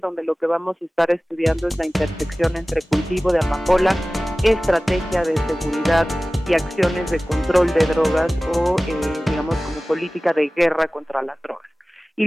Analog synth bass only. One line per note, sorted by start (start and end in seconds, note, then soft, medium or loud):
1.46 1.64 G1 loud
1.70 1.79 G1 loud
1.95 2.13 G2 medium
2.19 2.37 G1 medium
2.44 2.62 G1 medium
2.68 2.77 G1 loud
2.93 3.10 G1 loud
3.17 3.35 G1 medium
3.41 3.59 F1 medium
3.66 3.84 F1 medium
3.90 3.99 F2 loud
4.15 4.32 F1 medium
4.39 4.57 F1 medium
4.63 4.72 F1 medium
4.88 5.06 F1 medium
5.12 5.21 F1 medium
5.36 5.54 G1 loud
5.61 5.70 G1 loud
5.85 6.03 G2 medium
6.10 6.27 G1 medium
6.34 6.52 G1 medium
6.58 6.67 G1 loud
6.83 7.01 G1 loud
7.07 7.25 G1 medium
7.31 7.49 C2 medium
7.56 7.74 C2 medium
7.80 7.89 G1 loud
8.05 8.23 C2 medium
8.29 8.47 C2 medium
8.53 8.71 C2 loud
8.78 8.87 G1 loud
9.02 9.11 C2 medium
9.27 9.40 G1 medium
9.51 9.74 G1 loud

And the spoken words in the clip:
donde lo que vamos a estar estudiando es la intersección entre cultivo de amapola, estrategia de seguridad y acciones de control de drogas o, eh, digamos, como política de guerra contra las drogas. Y